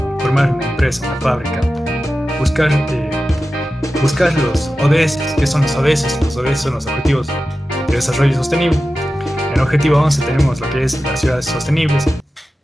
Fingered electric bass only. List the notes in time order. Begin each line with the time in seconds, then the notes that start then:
Already playing: G1
0.37 A1
0.79 A#1
1.03 C2
1.21 D2
1.45 F2
1.63 D#2
1.87 C2
2.04 B1
2.46 C2
2.70 D2
2.88 C2
3.11 A#1
3.29 G1
3.71 B1
4.12 C2
4.55 A#1
4.78 A1
4.96 G1
5.38 A#1
5.62 B1
5.79 C2
6.21 D2
6.45 C2
6.63 D2
7.05 D#2
7.28 F#1
7.46 G1
7.88 A#1
8.12 C2
8.30 D2
8.72 D#2
8.95 F#1
9.14 G1
9.56 A#1
9.79 C2
9.96 D2
10.39 A#1
10.63 B1
10.81 C2
11.23 A#1
11.47 A1
11.65 G1
12.07 A#1